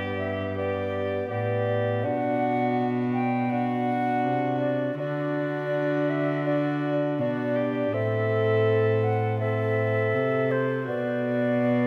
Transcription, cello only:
0.00 1.26 G2 medium
1.30 2.05 A2 medium
2.04 4.26 B2 medium
4.24 4.97 C3 medium
4.98 7.20 D3 medium
7.19 7.92 B2 medium
7.92 10.15 A2 medium
10.13 10.89 C3 medium
10.88 11.87 B2 medium

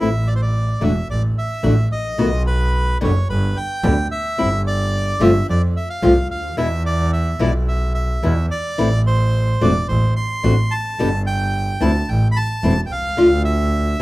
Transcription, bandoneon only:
0.00 0.29 E5 medium
0.27 0.34 D5 medium
0.35 0.41 C5 medium
0.42 0.83 D5 medium
0.83 1.08 E5 medium
1.10 1.22 D5 medium
1.38 1.88 E5 medium
1.92 2.43 D#5 medium
2.47 2.98 B4 medium
3.03 3.28 C#5 medium
3.30 3.57 B4 medium
3.57 4.07 G5 medium
4.11 4.62 E5 loud
4.67 5.23 D5 loud
5.22 5.47 E5 medium
5.50 5.62 D5 medium
5.77 5.89 E5 medium
5.90 6.28 F5 medium
6.31 6.56 F5 medium
6.58 6.83 E5 loud
6.86 7.11 D5 medium
7.13 7.41 E5 medium
7.41 7.53 D5 medium
7.68 7.93 E5 medium
7.94 8.46 E5 medium
8.51 9.02 D5 loud
9.07 9.63 C5 medium
9.62 9.87 D5 medium
9.88 10.14 C5 medium
10.16 10.73 C6 medium
10.71 11.22 A5 loud
11.27 11.83 G5 loud
11.81 12.09 A5 loud
12.09 12.28 G5 medium
12.32 12.37 B5 medium
12.36 12.81 A5 loud
12.86 12.92 G5 medium
12.92 13.42 F5 loud
13.45 14.01 E5 loud

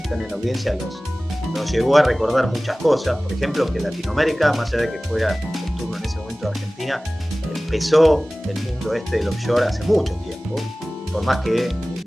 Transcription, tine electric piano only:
0.03 0.63 F#3 medium
0.03 0.63 B3 medium
0.03 0.63 D#4 medium
0.03 0.64 E4 medium
0.03 0.64 B4 medium
0.03 0.19 G#5 medium
0.20 0.27 B5 medium
0.79 1.28 F#3 medium
0.79 1.29 B3 medium
0.79 1.29 D#4 medium
0.79 1.29 E4 medium
0.79 1.04 B4 medium
0.95 1.05 C#5 medium
1.05 1.18 B4 medium
1.19 1.30 D#5 medium
1.30 1.43 F#5 medium
1.41 1.91 F#3 medium
1.41 1.91 B3 medium
1.41 1.91 D#4 medium
1.41 1.92 E4 medium
1.41 1.92 F#4 medium
1.41 1.55 B5 medium
1.56 1.68 A#5 medium
1.70 1.80 D#5 medium
1.81 1.93 F#5 medium
1.95 2.05 B5 medium
2.03 2.63 G3 medium
2.03 2.63 C4 medium
2.03 2.64 E4 medium
2.03 2.64 F4 medium
2.03 2.64 A4 medium
2.03 2.19 C6 medium
2.20 2.30 A5 medium
2.30 2.43 F5 medium
2.44 2.55 C5 medium
2.56 3.26 D5 medium
2.79 3.28 G3 medium
2.79 3.28 C4 medium
2.79 3.28 E4 medium
2.79 3.29 F4 medium
2.79 3.29 A4 medium
3.42 3.91 G3 medium
3.42 3.91 C4 medium
3.42 3.92 E4 medium
3.42 3.92 F4 medium
3.42 3.92 G4 medium
4.03 4.63 G3 medium
4.03 4.63 C4 medium
4.03 4.63 E4 medium
4.03 4.63 F4 medium
4.03 4.64 C5 medium
4.78 5.28 G3 medium
4.78 5.28 C4 medium
4.78 5.28 E4 medium
4.78 5.28 F4 medium
4.78 5.28 C5 medium
5.29 5.54 E5 medium
5.43 5.92 G3 medium
5.43 5.92 C4 medium
5.43 5.92 E4 medium
5.43 5.92 F4 medium
5.43 5.93 A4 medium
5.54 6.01 G#5 medium
6.01 6.63 F#3 medium
6.01 6.63 B3 medium
6.01 6.63 D#4 medium
6.01 6.64 E4 medium
6.01 6.64 G#4 medium
6.01 6.04 G5 medium
6.05 6.76 G#5 medium
6.78 7.28 F#3 medium
6.78 7.28 B3 medium
6.78 7.29 D#4 medium
6.78 7.29 E4 medium
6.78 7.29 G#4 medium
6.78 7.04 E5 medium
7.05 7.52 G#5 medium
7.42 7.92 F#3 medium
7.42 7.92 B3 medium
7.42 7.92 D#4 medium
7.42 7.92 E4 medium
7.42 7.92 G#4 medium
7.54 8.26 G#5 medium
8.03 8.64 F#3 medium
8.03 8.64 B3 medium
8.03 8.64 D#4 medium
8.03 8.64 E4 medium
8.03 8.65 G#4 medium
8.30 8.55 E5 medium
8.56 9.03 G#5 medium
8.79 9.29 F#3 medium
8.79 9.29 B3 medium
8.79 9.29 D#4 medium
8.79 9.30 E4 medium
8.79 9.30 F#4 medium
9.06 9.77 G#5 medium
9.42 9.92 F#3 medium
9.42 9.93 B3 medium
9.42 9.92 D#4 medium
9.42 9.93 E4 medium
9.42 9.93 B4 medium
9.81 10.05 E5 medium
10.04 10.64 G3 medium
10.04 10.65 C4 medium
10.04 10.65 E4 medium
10.04 10.65 F4 medium
10.04 10.65 A4 medium
10.04 10.53 G#5 medium
10.58 11.29 A5 medium
10.80 11.30 G3 medium
10.80 11.30 C4 medium
10.80 11.30 E4 medium
10.80 11.30 F4 medium
10.80 11.31 A4 medium
11.43 11.93 G3 medium
11.43 11.93 C4 medium
11.43 11.93 E4 medium
11.43 11.94 F4 medium
11.43 11.94 A4 medium

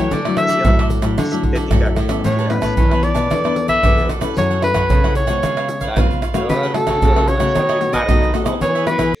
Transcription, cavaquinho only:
0.00 0.10 A4 medium
0.11 0.24 F#4 medium
0.11 0.24 A4 medium
0.11 0.24 D5 medium
0.11 0.24 E5 medium
0.26 0.36 A4 medium
0.26 0.37 D5 medium
0.26 0.37 E5 medium
0.37 muted cavaquinho stroke soft
0.49 0.63 A4 medium
0.49 0.63 D5 medium
0.49 0.62 E5 medium
0.64 0.77 F#4 medium
0.64 0.77 A4 medium
0.64 0.78 D5 medium
0.64 0.78 E5 medium
0.79 1.03 A4 medium
0.79 1.02 D5 medium
0.79 1.01 E5 medium
1.02 1.17 A4 medium
1.02 1.16 D5 medium
1.02 1.16 E5 medium
1.18 1.30 F#4 medium
1.18 1.31 A4 medium
1.18 1.31 D5 soft
1.18 1.31 E5 medium
1.32 1.43 A4 medium
1.32 1.43 D5 medium
1.32 1.43 E5 medium
1.44 muted cavaquinho stroke soft
1.55 1.70 A4 medium
1.55 1.69 D5 medium
1.55 1.69 E5 medium
1.71 1.96 F#4 medium
1.71 1.97 A4 medium
1.71 1.97 D5 medium
1.71 1.98 E5 medium
1.97 2.10 F#4 soft
1.97 2.10 A4 medium
1.97 2.09 D5 medium
1.97 2.08 E5 medium
2.09 2.23 A4 medium
2.09 2.23 D5 medium
2.09 2.22 E5 medium
2.24 2.37 A4 medium
2.24 2.37 B4 medium
2.24 2.37 C#5 soft
2.24 2.38 A5 medium
2.39 2.49 B4 medium
2.39 2.48 C#5 medium
2.39 2.49 A5 medium
2.49 muted cavaquinho stroke soft
2.61 2.76 B4 medium
2.61 2.76 C#5 soft
2.61 2.75 A5 medium
2.77 2.90 A4 medium
2.77 2.90 B4 medium
2.77 2.90 C#5 medium
2.77 2.90 A5 medium
2.91 3.14 B4 medium
2.91 3.16 C#5 medium
2.91 3.13 A5 medium
3.14 3.29 B4 medium
3.14 3.29 C#5 medium
3.14 3.28 A5 medium
3.30 3.43 E4 soft
3.30 3.43 A4 soft
3.30 3.43 B4 soft
3.30 3.43 D5 medium
3.44 3.55 A4 medium
3.44 3.55 B4 medium
3.44 3.56 D5 medium
3.56 muted cavaquinho stroke soft
3.68 3.82 A4 medium
3.68 3.82 B4 medium
3.68 3.81 D5 medium
3.83 4.08 E4 medium
3.83 4.09 A4 medium
3.83 4.09 B4 medium
3.83 4.10 D5 medium
4.09 4.22 E4 medium
4.09 4.21 A4 medium
4.09 4.21 B4 medium
4.09 4.19 D5 medium
4.21 4.35 A4 soft
4.21 4.35 B4 medium
4.21 4.34 D5 medium
4.37 4.49 E4 medium
4.37 4.49 A4 medium
4.37 4.49 C#5 medium
4.37 4.49 F#5 medium
4.50 4.62 A4 medium
4.50 4.62 C#5 medium
4.50 4.62 F#5 medium
4.63 muted cavaquinho stroke soft
4.75 4.89 A4 soft
4.75 4.89 C#5 medium
4.75 4.88 F#5 medium
4.90 5.02 E4 soft
4.90 5.03 A4 medium
4.90 5.03 C#5 medium
4.90 5.03 F#5 medium
5.04 5.28 A4 medium
5.04 5.27 C#5 medium
5.04 5.26 F#5 medium
5.27 5.42 A4 medium
5.27 5.41 C#5 medium
5.27 5.40 F#5 medium
5.43 5.55 F4 soft
5.43 5.56 B4 soft
5.43 5.56 C#5 soft
5.43 5.56 F5 soft
5.57 5.68 B4 medium
5.57 5.68 C#5 medium
5.57 5.68 F5 medium
5.69 muted cavaquinho stroke soft
5.81 5.95 B4 medium
5.81 5.95 C#5 medium
5.81 5.94 F5 medium
5.97 6.21 F4 medium
5.97 6.21 B4 medium
5.97 6.22 C#5 medium
5.97 6.23 F5 medium
6.22 6.34 F4 medium
6.22 6.35 B4 medium
6.22 6.34 C#5 medium
6.22 6.33 F5 medium
6.34 6.48 B4 medium
6.34 6.48 C#5 medium
6.34 6.47 F5 medium
6.49 6.61 F#4 soft
6.49 6.62 A4 medium
6.49 6.62 C#5 medium
6.49 6.62 F#5 medium
6.63 6.74 A4 medium
6.63 6.74 C#5 medium
6.63 6.75 F#5 medium
6.75 muted cavaquinho stroke soft
6.87 7.01 A4 soft
6.87 7.01 C#5 medium
6.87 7.00 F#5 medium
7.03 7.15 F#4 medium
7.03 7.15 A4 medium
7.03 7.15 C#5 medium
7.03 7.15 F#5 medium
7.16 7.41 A4 medium
7.16 7.40 C#5 medium
7.16 7.39 F#5 medium
7.40 7.54 A4 medium
7.40 7.54 C#5 medium
7.40 7.53 F#5 medium
7.55 7.67 D#4 medium
7.55 7.68 A4 soft
7.55 7.68 B4 soft
7.55 7.68 D#5 medium
7.69 7.80 A4 medium
7.69 7.80 B4 medium
7.69 7.81 D#5 medium
7.81 muted cavaquinho stroke soft
7.93 8.07 A4 medium
7.93 8.07 B4 medium
7.93 8.06 D#5 medium
8.09 8.32 D#4 medium
8.09 8.33 A4 medium
8.09 8.34 B4 medium
8.09 8.35 D#5 medium
8.33 8.46 D#4 soft
8.33 8.47 A4 medium
8.33 8.46 B4 medium
8.33 8.44 D#5 medium
8.46 8.60 A4 medium
8.46 8.60 B4 medium
8.46 8.59 D#5 medium
8.61 8.73 E4 soft
8.61 8.74 G#4 medium
8.61 8.74 B4 medium
8.61 8.74 E5 medium
8.75 8.87 G#4 medium
8.75 8.87 B4 medium
8.75 8.87 E5 medium
8.87 muted cavaquinho stroke soft
8.99 9.13 G#4 medium
8.99 9.13 B4 medium
8.99 9.12 E5 medium

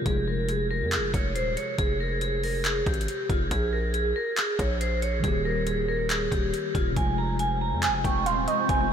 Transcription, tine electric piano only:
0.02 1.73 C3 medium
0.02 1.74 F3 medium
0.07 1.76 G#3 medium
0.07 1.77 F4 medium
5.20 6.91 D#3 medium
5.20 6.92 G3 medium
5.25 6.94 A#3 medium
5.25 6.95 G4 medium
6.92 8.93 C3 medium
6.92 8.93 F3 medium
6.98 8.93 G#3 medium
6.98 8.93 F4 medium

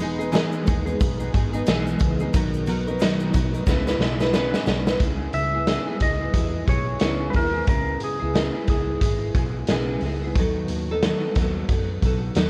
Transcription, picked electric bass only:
0.00 0.41 E1 loud
0.68 0.95 D#2 medium
1.01 1.27 B1 loud
1.34 1.61 G#1 loud
1.68 1.94 B1 loud
2.00 2.27 C#2 medium
2.34 3.30 B1 loud
3.34 3.61 B1 medium
3.67 3.94 C#2 loud
3.99 4.53 B1 loud
4.67 4.94 B1 loud
5.00 5.27 C#2 medium
5.34 5.77 C#2 medium
6.01 6.28 C#2 medium
6.34 6.61 E2 medium
6.68 6.95 B1 medium
7.01 7.28 C#2 medium
7.35 7.61 D#2 loud
7.68 7.95 C#2 loud
8.23 8.49 C#2 medium
8.69 8.95 C#2 medium
9.02 9.28 G#1 medium
9.35 9.62 B1 medium
9.70 9.96 B1 medium
10.02 10.35 C#2 medium
10.35 10.62 D#2 loud
10.69 11.12 D#2 medium
11.36 11.63 D#2 medium
11.69 11.96 F#2 medium
12.03 12.29 B1 medium
12.36 12.50 D#2 medium

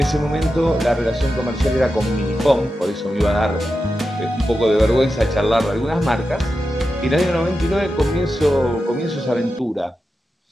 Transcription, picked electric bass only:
0.02 0.53 G#1 loud
0.66 1.58 B1 loud
1.61 1.93 D#2 medium
2.00 2.64 B1 loud
3.20 3.72 E2 loud
3.84 4.81 G#2 medium
4.80 5.12 B1 medium
5.21 5.53 G#1 loud
5.61 5.92 G#1 medium
6.01 6.33 B1 medium
6.40 6.91 C#2 loud
7.04 7.96 D#2 loud
7.99 8.31 G#1 loud
8.41 8.72 F#1 medium

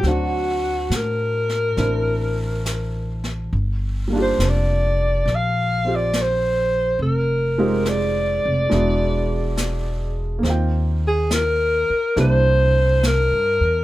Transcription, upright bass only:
0.03 0.86 D2 medium
0.90 1.73 A2 medium
1.77 3.48 A1 medium
3.53 4.35 G1 medium
4.39 5.22 F1 medium
5.25 6.95 A#1 medium
6.99 8.41 F1 medium
8.45 8.70 F1 medium
8.72 10.40 E1 medium
10.43 11.85 D#2 medium
11.90 muted upright bass stroke soft
12.17 13.27 C2 medium
13.31 13.58 G2 soft
13.61 13.84 E2 medium

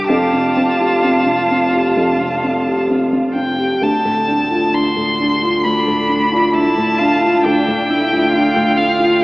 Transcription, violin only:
0.08 2.85 A5 medium
3.35 3.84 G5 medium
3.83 4.75 A5 medium
4.74 5.65 C6 medium
5.64 6.55 B5 medium
6.54 7.44 A5 medium
7.45 8.79 G5 medium
8.77 9.23 F5 medium

